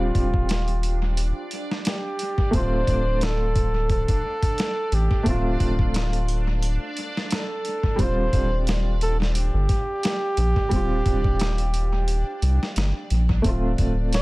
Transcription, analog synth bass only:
0.00 0.11 D#1 medium
0.15 1.33 D#1 medium
2.54 2.84 D1 medium
2.87 4.05 D1 medium
4.09 4.22 F1 medium
4.92 5.09 A1 medium
5.26 5.57 D1 medium
5.60 6.78 D1 medium
7.99 8.29 D#1 medium
8.33 9.51 D#1 medium
9.54 9.68 G1 medium
10.38 10.54 A#1 medium
10.72 11.02 D#1 medium
11.06 12.23 D#1 medium
12.42 12.59 C2 medium
12.77 12.93 G1 medium
13.11 13.41 A#1 medium
13.45 13.75 D1 loud
13.79 14.21 D1 medium

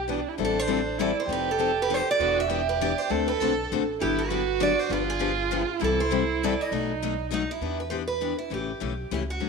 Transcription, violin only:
0.10 0.30 D4 medium
0.29 0.39 E4 medium
0.39 1.00 D4 medium
0.99 1.27 E4 medium
1.28 2.15 G4 loud
2.19 2.47 F#4 medium
2.50 3.12 G4 medium
3.11 3.88 A4 loud
4.01 4.29 E4 medium
4.29 4.93 F#4 loud
4.92 5.82 F4 loud
5.81 6.74 E4 medium
6.73 7.50 D#4 medium

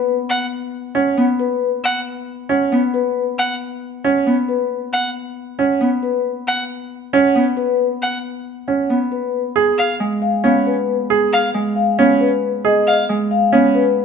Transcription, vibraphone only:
0.00 0.14 B4 medium
0.95 1.24 F#5 medium
1.40 1.68 B4 medium
2.50 2.79 F#5 medium
2.94 3.23 B4 medium
4.04 4.33 F#5 medium
4.48 4.77 B4 medium
5.59 5.87 F#5 medium
6.03 6.31 B4 medium
7.13 7.42 F#5 medium
7.57 7.86 B4 medium
8.68 8.96 F#5 soft
9.12 9.40 B4 soft
10.22 10.51 F5 medium
10.66 10.95 B4 medium
11.76 12.05 F5 medium
12.21 12.49 B4 medium
12.65 12.93 D#5 medium
13.31 13.60 F5 medium
13.75 14.04 B4 medium

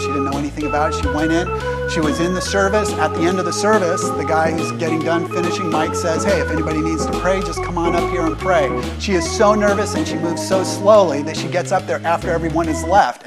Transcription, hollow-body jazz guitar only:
2.04 2.29 E3 medium
2.04 2.29 B3 medium
2.04 2.30 D#4 medium
3.17 3.29 F#3 medium
3.17 3.30 A3 medium
3.17 3.30 C4 medium
4.03 4.15 F#3 medium
4.03 4.15 A3 medium
4.03 4.15 C4 medium
4.45 4.57 F#3 medium
4.45 4.58 A3 medium
4.45 4.58 C4 medium
5.73 5.85 G#3 medium
5.73 5.85 C#4 medium
5.73 5.86 E4 medium
6.15 6.27 G#3 medium
6.15 6.28 C#4 medium
6.15 6.28 E4 medium
7.00 7.12 F#3 medium
7.00 7.12 A3 medium
7.00 7.13 C4 medium
7.85 7.97 F#3 medium
7.85 7.98 A3 medium
7.85 7.98 C4 medium
8.70 8.82 E3 medium
8.70 8.82 B3 medium
8.70 8.83 D#4 medium
10.10 10.36 F#3 medium
10.10 10.36 A3 medium
10.10 10.36 C4 medium
10.52 10.78 F#3 medium
10.52 10.78 A3 medium
10.52 10.78 C4 medium
12.23 12.48 E3 medium
12.23 12.49 B3 medium
12.23 12.49 D#4 medium

